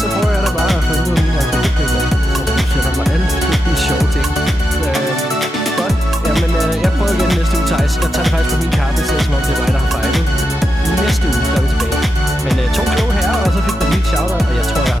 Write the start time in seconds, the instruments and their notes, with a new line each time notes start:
Already playing: analog synth bass A2, supersaw synth A3 C#4 E4 C#5 E5, string section A3 C#4 E4, analog synth lead E6
0.11 closed hi-hat, cabasa
0.22 analog synth bass B1, string section B3 D#4 F#4, supersaw synth B3 D#4 F#4 D#5 F#5, analog synth lead F#6, kick, closed hi-hat, cabasa
0.34 closed hi-hat
0.46 open hi-hat, cabasa, high woodblock
0.58 analog synth bass B1, supersaw synth B3 D#4 F#4 D#5 F#5, analog synth lead F#6, closed hi-hat, cabasa
0.69 kick, clap, closed hi-hat, cabasa
0.81 analog synth bass B1, supersaw synth B3 D#4 F#4 D#5 F#5, analog synth lead F#6, closed hi-hat
0.93 open hi-hat, cabasa
1.05 closed hi-hat, cabasa
1.17 analog synth bass B1, supersaw synth B3 D#4 F#4 D#5 G#5, analog synth lead G#6, kick, clap, closed hi-hat, cabasa
1.41 open hi-hat, cabasa
1.52 analog synth bass B1, supersaw synth B3 D#4 F#4 D#5 F#5, analog synth lead F#6, closed hi-hat, cabasa
1.64 kick, clap, closed hi-hat, cabasa
1.76 analog synth bass B1, supersaw synth B3 D#4 F#4 D#5 F#5, analog synth lead F#6
1.88 open hi-hat, cabasa
2.00 closed hi-hat, cabasa
2.11 analog synth bass C#2, string section C#3 C#4 A4, supersaw synth A3 C#4 F#4 C#5 F#5, analog synth lead F#6, kick, closed hi-hat, cabasa
2.23 closed hi-hat
2.35 open hi-hat, cabasa, high woodblock
2.47 analog synth bass C#2, supersaw synth A3 C#4 F#4 C#5 F#5, analog synth lead F#6, closed hi-hat, cabasa
2.58 kick, clap, closed hi-hat, cabasa
2.70 analog synth bass C#2, supersaw synth A3 C#4 F#4 C#5 F#5, analog synth lead F#6, closed hi-hat
2.82 open hi-hat, cabasa
2.94 closed hi-hat, cabasa
3.06 analog synth bass C#2, supersaw synth A3 C#4 F#4 C#5 G#5, analog synth lead G#6, kick, closed hi-hat, cabasa
3.29 open hi-hat, cabasa
3.41 analog synth bass C#2, supersaw synth A3 C#4 F#4 C#5 F#5, analog synth lead F#6, closed hi-hat, cabasa
3.53 kick, clap, closed hi-hat, cabasa
3.65 analog synth bass C#2, supersaw synth A3 C#4 F#4 C#5 F#5, analog synth lead F#6
3.77 open hi-hat, cabasa
3.89 closed hi-hat, cabasa
4.00 analog synth bass D2, string section D3 D4, supersaw synth A3 D4 F#4 D5 F#5, analog synth lead F#6, kick, closed hi-hat, cabasa
4.12 closed hi-hat
4.24 open hi-hat, cabasa, high woodblock
4.36 analog synth bass D2, supersaw synth A3 D4 F#4 D5 F#5, analog synth lead F#6, closed hi-hat, cabasa
4.47 kick, clap, closed hi-hat, cabasa
4.59 analog synth bass D2, supersaw synth A3 D4 F#4 D5 F#5, analog synth lead F#6, closed hi-hat
4.71 open hi-hat, cabasa
4.83 closed hi-hat, cabasa
4.95 supersaw synth A3 D4 F#4 D5 A5, analog synth lead A6, clap, closed hi-hat, cabasa
5.07 closed hi-hat
5.18 open hi-hat, cabasa
5.30 supersaw synth A3 D4 F#4 D5 E5, analog synth lead E6, closed hi-hat, cabasa
5.42 clap, closed hi-hat, cabasa
5.54 supersaw synth A3 D4 F#4 D5 A5, analog synth lead A6, snare
5.66 supersaw synth A3 D4 F#4 D5 A5, analog synth lead A6, snare, open hi-hat, cabasa
5.78 snare, closed hi-hat, cabasa, high woodblock
5.89 analog synth bass A1, string section A3 C#4 E4, supersaw synth A3 C#4 E4 C#5 E5, analog synth lead E6, kick, closed hi-hat, cabasa
6.01 closed hi-hat
6.13 open hi-hat, cabasa, high woodblock
6.25 analog synth bass A1, supersaw synth A3 C#4 E4 C#5 E5, analog synth lead E6, closed hi-hat, cabasa
6.36 kick, clap, closed hi-hat, cabasa
6.48 analog synth bass A1, supersaw synth A3 C#4 E4 C#5 E5, analog synth lead E6, closed hi-hat
6.60 open hi-hat, cabasa
6.72 closed hi-hat, cabasa
6.84 analog synth bass A1, supersaw synth A3 C#4 E4 C#5 F#5, analog synth lead F#6, kick, closed hi-hat, cabasa
7.08 open hi-hat, cabasa
7.19 analog synth bass A1, supersaw synth A3 C#4 E4 C#5 E5, analog synth lead E6, closed hi-hat, cabasa
7.31 kick, clap, closed hi-hat, cabasa
7.43 analog synth bass A1, supersaw synth A3 C#4 E4 C#5 E5, analog synth lead E6
7.55 open hi-hat, cabasa
7.67 closed hi-hat, cabasa
7.78 analog synth bass B1, string section B3 D#4 F#4, supersaw synth B3 D#4 F#4 D#5 F#5, analog synth lead F#6, kick, closed hi-hat, cabasa
7.90 closed hi-hat
8.02 open hi-hat, cabasa, high woodblock
8.14 analog synth bass B1, supersaw synth B3 D#4 F#4 D#5 F#5, analog synth lead F#6, closed hi-hat, cabasa
8.25 kick, clap, closed hi-hat, cabasa
8.37 analog synth bass B1, supersaw synth B3 D#4 F#4 D#5 F#5, analog synth lead F#6, closed hi-hat
8.49 open hi-hat, cabasa
8.61 closed hi-hat, cabasa
8.73 analog synth bass B1, supersaw synth B3 D#4 F#4 D#5 G#5, analog synth lead G#6, kick, clap, closed hi-hat, cabasa
8.96 open hi-hat, cabasa
9.08 analog synth bass B1, supersaw synth B3 D#4 F#4 D#5 F#5, analog synth lead F#6, closed hi-hat, cabasa
9.20 kick, clap, closed hi-hat, cabasa
9.32 analog synth bass B1, supersaw synth B3 D#4 F#4 D#5 F#5, analog synth lead F#6
9.44 open hi-hat, cabasa
9.56 closed hi-hat, cabasa
9.67 analog synth bass C#2, string section C#3 C#4 A4, supersaw synth A3 C#4 F#4 C#5 F#5, analog synth lead F#6, kick, closed hi-hat, cabasa
9.79 closed hi-hat
9.91 open hi-hat, cabasa, high woodblock
10.03 analog synth bass C#2, supersaw synth A3 C#4 F#4 C#5 F#5, analog synth lead F#6, closed hi-hat, cabasa
10.14 kick, clap, closed hi-hat, cabasa
10.26 analog synth bass C#2, supersaw synth A3 C#4 F#4 C#5 F#5, analog synth lead F#6, closed hi-hat
10.38 open hi-hat, cabasa
10.50 closed hi-hat, cabasa
10.62 analog synth bass C#2, supersaw synth A3 C#4 F#4 C#5 G#5, analog synth lead G#6, kick, closed hi-hat, cabasa
10.85 open hi-hat, cabasa
10.97 analog synth bass C#2, supersaw synth A3 C#4 F#4 C#5 F#5, analog synth lead F#6, closed hi-hat, cabasa
11.09 kick, clap, closed hi-hat, cabasa
11.21 analog synth bass C#2, supersaw synth A3 C#4 F#4 C#5 F#5, analog synth lead F#6
11.33 open hi-hat, cabasa
11.45 closed hi-hat, cabasa
11.56 analog synth bass D2, string section D3 D4 A4, supersaw synth A3 D4 F#4 D5 F#5, analog synth lead F#6, kick, closed hi-hat, cabasa
11.68 closed hi-hat
11.80 open hi-hat, cabasa, high woodblock
11.92 analog synth bass D2, supersaw synth A3 D4 F#4 D5 F#5, analog synth lead F#6, closed hi-hat, cabasa
12.03 kick, clap, closed hi-hat, cabasa
12.15 analog synth bass D2, supersaw synth A3 D4 F#4 D5 F#5, analog synth lead F#6, closed hi-hat
12.27 open hi-hat, cabasa
12.39 closed hi-hat, cabasa
12.51 analog synth bass D2, supersaw synth A3 D4 F#4 D5 A5, analog synth lead A6, kick, clap, closed hi-hat, cabasa
12.74 open hi-hat, cabasa
12.86 analog synth bass D2, supersaw synth A3 D4 F#4 D5 F#5, analog synth lead F#6, closed hi-hat, cabasa
12.98 kick, clap, closed hi-hat, cabasa
13.10 analog synth bass D2, supersaw synth A3 D4 F#4 D5 F#5, analog synth lead F#6, closed hi-hat
13.22 open hi-hat, cabasa
13.33 closed hi-hat, cabasa, high woodblock
13.45 analog synth bass A1, supersaw synth A3 C#4 E4 C#5 E5, string section A3 C#4 E4, analog synth lead E6, kick, closed hi-hat, cabasa
13.57 closed hi-hat
13.69 open hi-hat, cabasa, high woodblock
13.81 analog synth bass A1, supersaw synth A3 C#4 E4 C#5 E5, analog synth lead E6, closed hi-hat, cabasa
13.92 kick, clap, closed hi-hat, cabasa
14.04 analog synth bass A1, supersaw synth A3 C#4 E4 C#5 E5, analog synth lead E6, closed hi-hat
14.16 open hi-hat, cabasa
14.28 closed hi-hat, cabasa
14.40 analog synth bass A1, supersaw synth A3 C#4 E4 C#5 F#5, analog synth lead F#6, kick, closed hi-hat, cabasa
14.63 open hi-hat, cabasa
14.75 analog synth bass A1, supersaw synth A3 C#4 E4 C#5 E5, analog synth lead E6, closed hi-hat, cabasa
14.87 kick, clap, closed hi-hat, cabasa